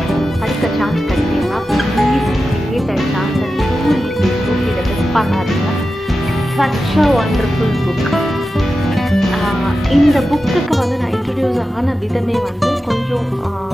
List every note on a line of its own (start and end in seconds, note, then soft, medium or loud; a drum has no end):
0.00 0.13 E1 medium
0.00 0.14 E2 medium
0.00 0.14 B2 medium
0.00 0.14 E3 medium
0.00 0.47 B4 medium
0.15 0.45 E1 medium
0.15 0.40 E2 medium
0.15 0.41 B2 medium
0.46 0.76 D2 medium
0.46 0.77 D3 medium
0.46 0.77 A3 medium
0.46 0.77 D4 medium
0.46 0.96 B4 medium
0.46 snare loud
0.46 open hi-hat soft
0.78 muted overdriven electric guitar stroke medium
0.78 muted picked electric bass stroke soft
0.96 1.11 A4 medium
1.09 1.38 E1 medium
1.09 1.40 E2 medium
1.09 1.40 B2 medium
1.09 1.40 E3 loud
1.09 2.01 B4 medium
1.09 kick medium
1.09 open hi-hat soft
1.71 2.30 B1 medium
1.71 2.34 B2 medium
1.71 2.34 F#3 medium
1.71 2.34 B3 loud
1.71 snare loud
1.71 open hi-hat soft
2.35 2.64 E1 medium
2.35 2.65 E2 medium
2.35 2.65 B2 medium
2.35 2.65 E3 medium
2.35 kick medium
2.35 open hi-hat soft
2.65 2.94 E1 medium
2.65 2.91 E2 medium
2.65 2.92 B2 medium
2.96 3.26 D2 medium
2.96 3.27 D3 medium
2.96 3.28 A3 medium
2.96 3.28 D4 medium
2.96 3.45 G4 medium
2.96 snare loud
2.96 open hi-hat soft
3.29 muted picked electric bass stroke soft
3.29 muted overdriven electric guitar stroke medium
3.45 3.63 F#4 medium
3.60 3.89 E1 medium
3.60 3.90 E2 medium
3.60 3.90 B2 loud
3.60 3.90 E3 loud
3.60 4.82 B4 loud
3.60 kick medium
3.60 open hi-hat soft
4.22 4.81 B1 medium
4.22 4.84 B2 medium
4.22 4.84 F#3 medium
4.22 4.85 B3 medium
4.22 snare medium
4.22 open hi-hat soft
4.85 5.14 E1 medium
4.85 5.15 E2 medium
4.85 5.15 B2 medium
4.85 5.16 E3 medium
4.85 5.32 B4 loud
4.85 kick medium
4.85 open hi-hat soft
5.16 5.46 E1 medium
5.16 5.41 E2 medium
5.16 5.41 B2 medium
5.33 5.48 A4 medium
5.47 5.77 D2 medium
5.47 5.77 D3 medium
5.47 5.78 A3 medium
5.47 5.78 D4 medium
5.47 6.69 G4 medium
5.47 snare loud
5.47 open hi-hat soft
5.79 muted overdriven electric guitar stroke soft
5.79 muted picked electric bass stroke soft
6.09 6.39 E1 medium
6.09 6.40 E2 medium
6.09 6.40 B2 medium
6.09 6.40 E3 medium
6.09 kick medium
6.09 open hi-hat soft
6.72 7.02 G1 medium
6.72 7.03 G2 medium
6.72 7.03 D3 medium
6.72 7.03 G3 medium
6.72 snare medium
6.72 open hi-hat soft
7.04 7.33 A1 medium
7.04 7.34 A2 medium
7.04 7.34 E3 medium
7.04 7.35 A3 medium
7.04 7.19 B4 medium
7.04 kick medium
7.20 7.34 A4 medium
7.34 7.64 E1 medium
7.34 7.65 E2 medium
7.34 7.66 B2 medium
7.34 7.66 E3 medium
7.34 8.61 G4 medium
7.34 kick medium
7.34 open hi-hat soft
7.65 7.95 E1 medium
7.65 7.91 E2 medium
7.65 7.92 B2 medium
7.97 8.26 D2 medium
7.97 8.28 D3 medium
7.97 8.29 A3 medium
7.97 8.29 D4 medium
7.97 snare loud
7.97 open hi-hat soft
8.29 muted picked electric bass stroke soft
8.29 muted overdriven electric guitar stroke soft
8.60 8.89 E1 medium
8.60 8.90 E2 medium
8.60 8.90 B2 medium
8.60 8.91 E3 medium
8.60 8.93 B4 medium
8.60 kick medium
8.60 open hi-hat soft
8.92 9.50 D5 medium
9.22 9.81 B1 medium
9.22 9.84 B2 medium
9.22 9.84 F#3 medium
9.22 9.84 B3 medium
9.22 snare medium
9.22 open hi-hat soft
9.84 10.13 E1 medium
9.84 10.15 E2 medium
9.84 10.15 B2 medium
9.84 10.16 E3 loud
9.84 10.01 E5 loud
9.84 kick medium
9.84 open hi-hat soft
10.03 10.48 B4 medium
10.16 10.45 E1 medium
10.16 10.41 E2 medium
10.16 10.41 B2 medium
10.47 10.67 D2 medium
10.47 10.67 D3 medium
10.47 10.67 A3 medium
10.47 10.67 D4 medium
10.47 10.67 B4 medium
10.47 snare loud
10.47 open hi-hat soft